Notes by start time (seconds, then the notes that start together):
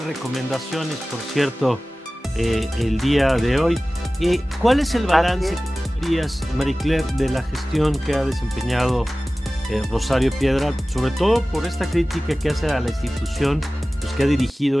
Already playing: C2 G3 C4 E4 G4 B4 D5 E5, riser
0.14 G3 C4 E4 B4, snare, closed hi-hat
0.25 closed hi-hat
0.34 C2 C4 G4 B4 D5 E5, snare, closed hi-hat
0.54 B5, snare, closed hi-hat
0.70 C2 G3 C4 E4 G4 B4 D5 E5 G5, snare, closed hi-hat
0.74 B4
0.82 snare
0.91 C2 C4 G4 B4 D5 E5, snare, closed hi-hat
1.01 G5, snare, closed hi-hat
1.11 snare, closed hi-hat
1.20 C2 C4 G4 B4 D5 G5, snare, closed hi-hat
1.29 C2 C4 G4 B4 D5 E5, snare, closed hi-hat
1.39 snare
2.06 D6
2.24 C2 C4 G4 B4 D5 E5 E6, kick, closed hi-hat, crash, sub drop
2.43 C2 C4 G4 B4 D5 E5 E6, closed hi-hat
2.53 E5, closed hi-hat
2.62 closed hi-hat
2.72 C2 C4 G4 B4 D5 G5 G6, closed hi-hat
2.81 C2 E6, kick, closed hi-hat
3.00 clap, closed hi-hat
3.19 kick, closed hi-hat
3.29 closed hi-hat
3.38 C2 C4 G4 B4 D5 E5 E6, kick, closed hi-hat
3.57 F5, closed hi-hat
3.76 C2 C4 G4 B4 D5 E5 G5 E6, kick, closed hi-hat
3.95 C2 C4 G4 B4 D5 E5 E6, closed hi-hat
4.05 G5, kick, closed hi-hat
4.15 closed hi-hat
4.24 C2 C4 G4 B4 D5 G5 G6, closed hi-hat
4.33 C2 C4 G4 B4 D5 E5 E6, kick, closed hi-hat
4.52 clap, closed hi-hat
4.71 kick, closed hi-hat
4.81 closed hi-hat
4.90 C2 C4 G4 B4 D5 E5 E6, closed hi-hat
5.09 A5, closed hi-hat
5.28 C2 C4 G4 B4 D5 E5 A5 E6, kick, closed hi-hat
5.47 C2 C4 G4 B4 D5 E5 E6, closed hi-hat
5.57 A5, closed hi-hat
5.66 closed hi-hat
5.76 C2 C4 G4 B4 D5 G5 G6, closed hi-hat
5.85 C2 C4 G4 B4 D5 E5 E6, kick, closed hi-hat
6.04 clap, closed hi-hat
6.23 kick, closed hi-hat
6.33 closed hi-hat
6.42 C2 C4 G4 B4 D5 E5 E6, kick, closed hi-hat
6.61 B5, closed hi-hat
6.80 C2 C4 G4 B4 D5 E5 G5 E6, kick, closed hi-hat
6.99 C2 C4 G4 B4 D5 E5 E6, closed hi-hat
7.09 G5, kick, closed hi-hat
7.18 closed hi-hat
7.28 C2 C4 G4 B4 D5 G5 G6, closed hi-hat
7.37 C2 E6, kick, closed hi-hat
7.56 clap, closed hi-hat
7.75 C2 C4 G4 B4 D5 G5 G6, kick, closed hi-hat
7.85 closed hi-hat
7.94 closed hi-hat
8.04 clap
8.13 C2 C4 G4 B4 D5 G5 D6 G6, closed hi-hat
8.32 C2 C4 C5 D5 G5 A5 A6, kick, closed hi-hat
8.51 C2 C4 C5 D5 G5 A5 A6, closed hi-hat
8.61 A5, closed hi-hat
8.70 closed hi-hat
8.80 C2 C4 C5 D5 G5 C6 C7, closed hi-hat
8.89 C2 C4 C5 D5 A5 A6, kick, closed hi-hat
9.08 clap, closed hi-hat
9.27 kick, closed hi-hat
9.37 closed hi-hat
9.46 C2 C4 C5 D5 G5 A5 A6, kick, closed hi-hat
9.65 B5, closed hi-hat
9.84 C2 C4 C5 D5 G5 A5 A6, kick, closed hi-hat
10.03 C2 C4 C5 D5 G5 A5 A6, closed hi-hat
10.12 A5, kick, closed hi-hat
10.22 closed hi-hat
10.31 C2 C4 C5 D5 G5 C6 C7, closed hi-hat
10.40 C2 C4 C5 G5 A6, kick, closed hi-hat
10.60 clap, closed hi-hat
10.79 kick, closed hi-hat
10.88 closed hi-hat
10.98 C2 C4 C5 D5 G5 A5 A6, closed hi-hat
11.17 B5, closed hi-hat
11.36 D2 D4 A4 C5 E5 F5 F6, kick, closed hi-hat
11.55 D2 D4 A4 C5 E5 F5 F6, closed hi-hat
11.64 F5, closed hi-hat
11.74 closed hi-hat
11.83 D2 D4 A4 C5 E5 F5 F6, closed hi-hat
11.93 D2 D4 A4 C5 E5 F5 F6, kick, closed hi-hat
12.12 clap, closed hi-hat
12.31 kick, closed hi-hat
12.41 closed hi-hat
12.50 D2 D4 A4 C5 E5 F5 F6, kick, closed hi-hat
12.69 G5, closed hi-hat
12.88 D2 D4 A4 C5 E5 F5 F6, kick, closed hi-hat
13.07 D2 D4 A4 C5 E5 F5 F6, closed hi-hat
13.17 E5, kick, closed hi-hat
13.26 closed hi-hat
13.35 D2 D4 A4 C5 E5 F5 F6, closed hi-hat
13.45 D2 D4 F6, kick, closed hi-hat
13.64 clap, closed hi-hat
13.83 kick, closed hi-hat
13.92 closed hi-hat
14.02 D2 D4 A4 C5 E5 F5 F6, closed hi-hat
14.12 clap
14.21 C5, closed hi-hat
14.37 C2 G3 C4 E4 G4 B4 D5 E5 E6, kick, closed hi-hat, crash
14.41 B4